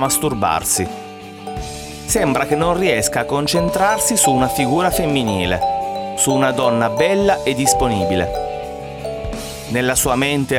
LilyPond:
\new Staff \with { instrumentName = "Music box" } { \time 3/4 \key d \major \tempo 4 = 87 << { d'''2 r4 | <a' e''>8 <a' fis''>4. <d'' b''>8 <cis'' a''>8 | <cis'' g''>8 <a' fis''>8 <g' e''>8 <cis'' a''>8 <cis'' g''>4 | <d'' a''>8 <d'' b''>8 <d'' a''>4 <b' g''>4 |
<a' fis''>4 <a' e''>4 r4 | } \\ { d'4 <a' fis''>4 <a' fis''>4 | d'4 d''8 a'4 a'8 | e'8 cis''8 cis''4 r8 cis''8 | fis'8 a'4 a'8 g'8 <b' d''>8 |
cis''2. | } >> }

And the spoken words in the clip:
masturbarsi. Sembra che non riesca a concentrarsi su una figura femminile, su una donna bella e disponibile. Nella sua mente